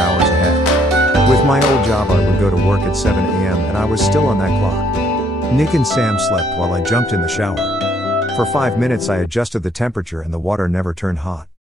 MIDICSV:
0, 0, Header, 1, 9, 480
1, 0, Start_track
1, 0, Key_signature, 1, "major"
1, 0, Tempo, 476190
1, 202, Time_signature, 4, 2, 24, 8
1, 9338, End_track
2, 0, Start_track
2, 0, Title_t, "Mandolin"
2, 0, Program_c, 0, 25
2, 0, Note_on_c, 0, 79, 87
2, 211, Note_off_c, 0, 79, 0
2, 216, Note_on_c, 0, 81, 106
2, 914, Note_off_c, 0, 81, 0
2, 918, Note_on_c, 0, 78, 89
2, 1074, Note_off_c, 0, 78, 0
2, 1088, Note_on_c, 0, 78, 63
2, 1154, Note_off_c, 0, 78, 0
2, 1158, Note_on_c, 0, 79, 85
2, 1833, Note_off_c, 0, 79, 0
2, 5713, Note_on_c, 0, 74, 71
2, 5951, Note_on_c, 0, 76, 77
2, 5958, Note_off_c, 0, 74, 0
2, 6397, Note_off_c, 0, 76, 0
2, 6430, Note_on_c, 0, 79, 84
2, 6902, Note_off_c, 0, 79, 0
2, 6906, Note_on_c, 0, 78, 81
2, 7590, Note_off_c, 0, 78, 0
2, 7631, Note_on_c, 0, 76, 62
2, 7858, Note_off_c, 0, 76, 0
2, 7870, Note_on_c, 0, 76, 81
2, 8254, Note_off_c, 0, 76, 0
2, 8283, Note_on_c, 0, 78, 52
2, 8349, Note_off_c, 0, 78, 0
2, 8353, Note_on_c, 0, 79, 71
2, 8802, Note_off_c, 0, 79, 0
2, 9338, End_track
3, 0, Start_track
3, 0, Title_t, "Fiddle"
3, 0, Program_c, 1, 110
3, 0, Note_on_c, 1, 74, 101
3, 154, Note_off_c, 1, 74, 0
3, 206, Note_on_c, 1, 72, 86
3, 1156, Note_on_c, 1, 71, 89
3, 1171, Note_off_c, 1, 72, 0
3, 1626, Note_off_c, 1, 71, 0
3, 1632, Note_on_c, 1, 71, 72
3, 2077, Note_off_c, 1, 71, 0
3, 9338, End_track
4, 0, Start_track
4, 0, Title_t, "Twelve-string acoustic guitar"
4, 0, Program_c, 2, 25
4, 0, Note_on_c, 2, 62, 44
4, 0, Note_on_c, 2, 67, 49
4, 0, Note_on_c, 2, 71, 51
4, 191, Note_on_c, 2, 50, 86
4, 195, Note_off_c, 2, 71, 0
4, 198, Note_on_c, 2, 57, 85
4, 199, Note_off_c, 2, 62, 0
4, 203, Note_off_c, 2, 67, 0
4, 203, Note_on_c, 2, 60, 87
4, 207, Note_on_c, 2, 66, 92
4, 216, Note_on_c, 2, 69, 91
4, 419, Note_off_c, 2, 69, 0
4, 431, Note_on_c, 2, 69, 51
4, 435, Note_off_c, 2, 50, 0
4, 437, Note_off_c, 2, 66, 0
4, 438, Note_off_c, 2, 57, 0
4, 441, Note_off_c, 2, 60, 0
4, 449, Note_on_c, 2, 66, 51
4, 463, Note_on_c, 2, 60, 41
4, 666, Note_off_c, 2, 60, 0
4, 667, Note_on_c, 2, 57, 60
4, 674, Note_off_c, 2, 69, 0
4, 678, Note_on_c, 2, 60, 57
4, 683, Note_off_c, 2, 66, 0
4, 695, Note_on_c, 2, 66, 59
4, 701, Note_on_c, 2, 69, 68
4, 902, Note_off_c, 2, 69, 0
4, 912, Note_off_c, 2, 57, 0
4, 914, Note_on_c, 2, 69, 55
4, 917, Note_off_c, 2, 60, 0
4, 921, Note_off_c, 2, 66, 0
4, 933, Note_on_c, 2, 66, 48
4, 946, Note_on_c, 2, 60, 42
4, 1147, Note_on_c, 2, 55, 80
4, 1154, Note_off_c, 2, 69, 0
4, 1154, Note_on_c, 2, 59, 71
4, 1155, Note_off_c, 2, 60, 0
4, 1159, Note_on_c, 2, 62, 82
4, 1163, Note_off_c, 2, 66, 0
4, 1167, Note_on_c, 2, 67, 89
4, 1168, Note_on_c, 2, 69, 83
4, 1374, Note_off_c, 2, 69, 0
4, 1386, Note_on_c, 2, 69, 54
4, 1390, Note_off_c, 2, 55, 0
4, 1391, Note_off_c, 2, 67, 0
4, 1394, Note_off_c, 2, 59, 0
4, 1396, Note_off_c, 2, 62, 0
4, 1403, Note_on_c, 2, 67, 47
4, 1420, Note_on_c, 2, 62, 41
4, 1620, Note_on_c, 2, 59, 59
4, 1621, Note_off_c, 2, 62, 0
4, 1629, Note_off_c, 2, 69, 0
4, 1633, Note_on_c, 2, 62, 61
4, 1634, Note_off_c, 2, 67, 0
4, 1646, Note_on_c, 2, 67, 64
4, 1656, Note_on_c, 2, 69, 68
4, 1849, Note_off_c, 2, 69, 0
4, 1861, Note_on_c, 2, 69, 53
4, 1866, Note_off_c, 2, 59, 0
4, 1872, Note_off_c, 2, 62, 0
4, 1872, Note_off_c, 2, 67, 0
4, 1884, Note_on_c, 2, 67, 54
4, 1896, Note_on_c, 2, 62, 50
4, 2105, Note_off_c, 2, 62, 0
4, 2106, Note_off_c, 2, 69, 0
4, 2106, Note_on_c, 2, 55, 82
4, 2110, Note_off_c, 2, 67, 0
4, 2112, Note_on_c, 2, 59, 87
4, 2117, Note_on_c, 2, 62, 91
4, 2122, Note_on_c, 2, 67, 89
4, 2128, Note_on_c, 2, 69, 93
4, 2334, Note_off_c, 2, 69, 0
4, 2346, Note_on_c, 2, 69, 54
4, 2348, Note_off_c, 2, 55, 0
4, 2351, Note_off_c, 2, 59, 0
4, 2353, Note_off_c, 2, 62, 0
4, 2353, Note_off_c, 2, 67, 0
4, 2365, Note_on_c, 2, 67, 51
4, 2377, Note_on_c, 2, 62, 45
4, 2582, Note_off_c, 2, 62, 0
4, 2587, Note_off_c, 2, 69, 0
4, 2587, Note_on_c, 2, 59, 66
4, 2595, Note_on_c, 2, 62, 60
4, 2597, Note_off_c, 2, 67, 0
4, 2610, Note_on_c, 2, 67, 64
4, 2615, Note_on_c, 2, 69, 67
4, 2811, Note_off_c, 2, 69, 0
4, 2823, Note_on_c, 2, 69, 57
4, 2828, Note_off_c, 2, 59, 0
4, 2831, Note_off_c, 2, 62, 0
4, 2832, Note_off_c, 2, 67, 0
4, 2844, Note_on_c, 2, 67, 51
4, 2855, Note_on_c, 2, 62, 43
4, 3065, Note_off_c, 2, 69, 0
4, 3068, Note_on_c, 2, 55, 85
4, 3069, Note_off_c, 2, 62, 0
4, 3076, Note_off_c, 2, 67, 0
4, 3078, Note_on_c, 2, 59, 79
4, 3082, Note_on_c, 2, 62, 77
4, 3089, Note_on_c, 2, 67, 87
4, 3095, Note_on_c, 2, 69, 84
4, 3291, Note_off_c, 2, 69, 0
4, 3303, Note_on_c, 2, 69, 56
4, 3308, Note_off_c, 2, 55, 0
4, 3308, Note_off_c, 2, 67, 0
4, 3313, Note_off_c, 2, 59, 0
4, 3314, Note_off_c, 2, 62, 0
4, 3321, Note_on_c, 2, 67, 56
4, 3339, Note_on_c, 2, 62, 47
4, 3542, Note_off_c, 2, 62, 0
4, 3542, Note_on_c, 2, 59, 60
4, 3545, Note_off_c, 2, 69, 0
4, 3554, Note_off_c, 2, 67, 0
4, 3554, Note_on_c, 2, 62, 65
4, 3567, Note_on_c, 2, 67, 60
4, 3574, Note_on_c, 2, 69, 75
4, 3765, Note_off_c, 2, 69, 0
4, 3777, Note_on_c, 2, 69, 53
4, 3784, Note_off_c, 2, 59, 0
4, 3784, Note_off_c, 2, 67, 0
4, 3790, Note_off_c, 2, 62, 0
4, 3796, Note_on_c, 2, 67, 54
4, 3811, Note_on_c, 2, 62, 50
4, 4022, Note_off_c, 2, 69, 0
4, 4022, Note_on_c, 2, 55, 90
4, 4023, Note_off_c, 2, 62, 0
4, 4029, Note_off_c, 2, 67, 0
4, 4031, Note_on_c, 2, 59, 94
4, 4035, Note_on_c, 2, 62, 89
4, 4041, Note_on_c, 2, 67, 86
4, 4046, Note_on_c, 2, 69, 92
4, 4242, Note_off_c, 2, 69, 0
4, 4254, Note_on_c, 2, 69, 60
4, 4264, Note_off_c, 2, 55, 0
4, 4264, Note_off_c, 2, 67, 0
4, 4269, Note_off_c, 2, 59, 0
4, 4270, Note_off_c, 2, 62, 0
4, 4276, Note_on_c, 2, 67, 48
4, 4292, Note_on_c, 2, 62, 48
4, 4494, Note_on_c, 2, 59, 62
4, 4497, Note_off_c, 2, 62, 0
4, 4500, Note_off_c, 2, 69, 0
4, 4509, Note_off_c, 2, 67, 0
4, 4509, Note_on_c, 2, 62, 61
4, 4521, Note_on_c, 2, 67, 67
4, 4531, Note_on_c, 2, 69, 64
4, 4729, Note_off_c, 2, 69, 0
4, 4740, Note_off_c, 2, 59, 0
4, 4742, Note_on_c, 2, 69, 55
4, 4745, Note_off_c, 2, 67, 0
4, 4747, Note_off_c, 2, 62, 0
4, 4757, Note_on_c, 2, 67, 50
4, 4774, Note_on_c, 2, 62, 44
4, 4973, Note_on_c, 2, 55, 74
4, 4976, Note_off_c, 2, 62, 0
4, 4982, Note_off_c, 2, 67, 0
4, 4984, Note_off_c, 2, 69, 0
4, 4986, Note_on_c, 2, 59, 78
4, 4988, Note_on_c, 2, 62, 80
4, 4994, Note_on_c, 2, 67, 78
4, 4998, Note_on_c, 2, 69, 90
4, 5202, Note_off_c, 2, 69, 0
4, 5214, Note_on_c, 2, 69, 57
4, 5220, Note_off_c, 2, 55, 0
4, 5220, Note_off_c, 2, 67, 0
4, 5226, Note_off_c, 2, 59, 0
4, 5227, Note_off_c, 2, 62, 0
4, 5232, Note_on_c, 2, 67, 44
4, 5249, Note_on_c, 2, 62, 44
4, 5459, Note_off_c, 2, 62, 0
4, 5459, Note_on_c, 2, 59, 59
4, 5460, Note_off_c, 2, 69, 0
4, 5469, Note_off_c, 2, 67, 0
4, 5471, Note_on_c, 2, 62, 57
4, 5483, Note_on_c, 2, 67, 62
4, 5491, Note_on_c, 2, 69, 68
4, 5684, Note_off_c, 2, 69, 0
4, 5696, Note_on_c, 2, 69, 46
4, 5702, Note_off_c, 2, 67, 0
4, 5703, Note_off_c, 2, 59, 0
4, 5709, Note_off_c, 2, 62, 0
4, 5714, Note_on_c, 2, 67, 45
4, 5729, Note_on_c, 2, 62, 45
4, 5942, Note_off_c, 2, 69, 0
4, 5951, Note_off_c, 2, 67, 0
4, 5959, Note_off_c, 2, 62, 0
4, 9338, End_track
5, 0, Start_track
5, 0, Title_t, "Upright piano"
5, 0, Program_c, 3, 0
5, 0, Control_c, 3, 64, 127
5, 0, Note_on_c, 3, 31, 62
5, 0, Note_on_c, 3, 43, 66
5, 0, Note_on_c, 3, 55, 69
5, 0, Note_on_c, 3, 62, 64
5, 0, Note_on_c, 3, 71, 65
5, 0, Note_on_c, 3, 74, 80
5, 163, Note_off_c, 3, 31, 0
5, 164, Note_off_c, 3, 43, 0
5, 196, Note_on_c, 3, 50, 64
5, 198, Note_on_c, 3, 54, 95
5, 198, Note_on_c, 3, 69, 85
5, 199, Note_on_c, 3, 60, 86
5, 200, Note_on_c, 3, 38, 63
5, 201, Note_off_c, 3, 74, 0
5, 201, Note_on_c, 3, 74, 100
5, 213, Control_c, 3, 64, 0
5, 214, Note_off_c, 3, 62, 0
5, 214, Note_off_c, 3, 71, 0
5, 223, Note_off_c, 3, 55, 0
5, 414, Control_c, 3, 64, 127
5, 518, Note_off_c, 3, 54, 0
5, 518, Note_off_c, 3, 69, 0
5, 519, Note_off_c, 3, 60, 0
5, 520, Note_off_c, 3, 74, 0
5, 668, Note_on_c, 3, 54, 71
5, 670, Note_on_c, 3, 69, 65
5, 672, Note_on_c, 3, 60, 66
5, 675, Note_on_c, 3, 76, 78
5, 992, Note_off_c, 3, 54, 0
5, 993, Note_off_c, 3, 69, 0
5, 994, Note_off_c, 3, 60, 0
5, 995, Note_off_c, 3, 76, 0
5, 1113, Note_off_c, 3, 50, 0
5, 1115, Note_off_c, 3, 38, 0
5, 1150, Note_on_c, 3, 59, 67
5, 1151, Note_on_c, 3, 43, 60
5, 1151, Note_on_c, 3, 55, 72
5, 1152, Note_on_c, 3, 69, 67
5, 1153, Note_on_c, 3, 31, 60
5, 1153, Note_on_c, 3, 74, 79
5, 1170, Control_c, 3, 64, 0
5, 1337, Control_c, 3, 64, 127
5, 1471, Note_off_c, 3, 59, 0
5, 1472, Note_off_c, 3, 55, 0
5, 1473, Note_off_c, 3, 69, 0
5, 1473, Note_off_c, 3, 74, 0
5, 1625, Note_on_c, 3, 55, 67
5, 1628, Note_on_c, 3, 59, 64
5, 1629, Note_on_c, 3, 69, 63
5, 1629, Note_on_c, 3, 74, 76
5, 1948, Note_off_c, 3, 55, 0
5, 1949, Note_off_c, 3, 59, 0
5, 1950, Note_off_c, 3, 69, 0
5, 1950, Note_off_c, 3, 74, 0
5, 2069, Note_off_c, 3, 43, 0
5, 2070, Note_off_c, 3, 31, 0
5, 2123, Control_c, 3, 64, 0
5, 9338, End_track
6, 0, Start_track
6, 0, Title_t, "Upright piano"
6, 0, Program_c, 4, 0
6, 0, Note_on_c, 4, 59, 81
6, 0, Note_on_c, 4, 62, 96
6, 199, Note_on_c, 4, 54, 89
6, 200, Note_off_c, 4, 62, 0
6, 203, Note_off_c, 4, 59, 0
6, 436, Note_on_c, 4, 60, 80
6, 677, Note_on_c, 4, 62, 82
6, 921, Note_on_c, 4, 66, 80
6, 1154, Note_off_c, 4, 60, 0
6, 1155, Note_off_c, 4, 54, 0
6, 1155, Note_off_c, 4, 62, 0
6, 1155, Note_on_c, 4, 59, 90
6, 1158, Note_off_c, 4, 66, 0
6, 1396, Note_on_c, 4, 57, 82
6, 2109, Note_on_c, 4, 55, 77
6, 2111, Note_off_c, 4, 59, 0
6, 2112, Note_off_c, 4, 57, 0
6, 2349, Note_on_c, 4, 57, 74
6, 2590, Note_on_c, 4, 59, 72
6, 2833, Note_on_c, 4, 67, 72
6, 3053, Note_off_c, 4, 59, 0
6, 3067, Note_off_c, 4, 55, 0
6, 3068, Note_on_c, 4, 59, 81
6, 3291, Note_off_c, 4, 57, 0
6, 3306, Note_on_c, 4, 57, 77
6, 3542, Note_on_c, 4, 55, 71
6, 3789, Note_off_c, 4, 67, 0
6, 4009, Note_off_c, 4, 55, 0
6, 4024, Note_on_c, 4, 55, 82
6, 4026, Note_off_c, 4, 59, 0
6, 4250, Note_off_c, 4, 57, 0
6, 4265, Note_on_c, 4, 57, 72
6, 4503, Note_on_c, 4, 59, 72
6, 4747, Note_on_c, 4, 67, 70
6, 4975, Note_off_c, 4, 59, 0
6, 4985, Note_off_c, 4, 55, 0
6, 4991, Note_on_c, 4, 59, 81
6, 5214, Note_off_c, 4, 57, 0
6, 5229, Note_on_c, 4, 57, 66
6, 5465, Note_on_c, 4, 55, 67
6, 5708, Note_off_c, 4, 67, 0
6, 5947, Note_off_c, 4, 55, 0
6, 5949, Note_off_c, 4, 57, 0
6, 5950, Note_off_c, 4, 59, 0
6, 9338, End_track
7, 0, Start_track
7, 0, Title_t, "Steel-string acoustic guitar"
7, 0, Program_c, 5, 25
7, 5952, Note_on_c, 5, 43, 51
7, 5959, Note_on_c, 5, 60, 44
7, 6197, Note_on_c, 5, 55, 40
7, 6669, Note_on_c, 5, 52, 46
7, 6676, Note_on_c, 5, 64, 46
7, 7158, Note_off_c, 5, 55, 0
7, 7162, Note_on_c, 5, 55, 45
7, 7386, Note_off_c, 5, 43, 0
7, 7390, Note_on_c, 5, 43, 49
7, 7845, Note_off_c, 5, 52, 0
7, 7850, Note_off_c, 5, 60, 0
7, 7862, Note_off_c, 5, 43, 0
7, 7866, Note_on_c, 5, 43, 54
7, 7872, Note_on_c, 5, 60, 46
7, 8109, Note_off_c, 5, 55, 0
7, 8113, Note_on_c, 5, 55, 42
7, 8585, Note_off_c, 5, 64, 0
7, 8594, Note_on_c, 5, 52, 47
7, 8598, Note_on_c, 5, 64, 53
7, 9077, Note_off_c, 5, 55, 0
7, 9081, Note_on_c, 5, 55, 48
7, 9309, Note_off_c, 5, 43, 0
7, 9338, Note_off_c, 5, 52, 0
7, 9338, Note_off_c, 5, 55, 0
7, 9338, Note_off_c, 5, 60, 0
7, 9338, Note_off_c, 5, 64, 0
7, 9338, End_track
8, 0, Start_track
8, 0, Title_t, "Upright bass"
8, 0, Program_c, 6, 32
8, 0, Note_on_c, 6, 38, 83
8, 121, Note_off_c, 6, 38, 0
8, 199, Note_on_c, 6, 38, 97
8, 1048, Note_off_c, 6, 38, 0
8, 1154, Note_on_c, 6, 31, 96
8, 1367, Note_off_c, 6, 31, 0
8, 1397, Note_on_c, 6, 38, 85
8, 2033, Note_off_c, 6, 38, 0
8, 2109, Note_on_c, 6, 31, 96
8, 2535, Note_off_c, 6, 31, 0
8, 2589, Note_on_c, 6, 31, 77
8, 3014, Note_off_c, 6, 31, 0
8, 3074, Note_on_c, 6, 38, 90
8, 3923, Note_off_c, 6, 38, 0
8, 4031, Note_on_c, 6, 31, 98
8, 4455, Note_off_c, 6, 31, 0
8, 4507, Note_on_c, 6, 31, 79
8, 4933, Note_off_c, 6, 31, 0
8, 4988, Note_on_c, 6, 38, 85
8, 5841, Note_off_c, 6, 38, 0
8, 9338, End_track
9, 0, Start_track
9, 0, Title_t, "Drums"
9, 199, Note_on_c, 9, 54, 29
9, 300, Note_off_c, 9, 54, 0
9, 316, Note_on_c, 9, 54, 33
9, 417, Note_off_c, 9, 54, 0
9, 438, Note_on_c, 9, 54, 79
9, 539, Note_off_c, 9, 54, 0
9, 558, Note_on_c, 9, 54, 31
9, 659, Note_off_c, 9, 54, 0
9, 671, Note_on_c, 9, 39, 96
9, 678, Note_on_c, 9, 54, 93
9, 772, Note_off_c, 9, 39, 0
9, 778, Note_off_c, 9, 54, 0
9, 799, Note_on_c, 9, 54, 29
9, 900, Note_off_c, 9, 54, 0
9, 915, Note_on_c, 9, 54, 75
9, 1016, Note_off_c, 9, 54, 0
9, 1038, Note_on_c, 9, 54, 29
9, 1139, Note_off_c, 9, 54, 0
9, 1273, Note_on_c, 9, 54, 70
9, 1373, Note_off_c, 9, 54, 0
9, 1628, Note_on_c, 9, 54, 87
9, 1635, Note_on_c, 9, 39, 93
9, 1729, Note_off_c, 9, 54, 0
9, 1736, Note_off_c, 9, 39, 0
9, 1874, Note_on_c, 9, 54, 80
9, 1975, Note_off_c, 9, 54, 0
9, 1994, Note_on_c, 9, 54, 28
9, 2095, Note_off_c, 9, 54, 0
9, 9338, End_track
0, 0, End_of_file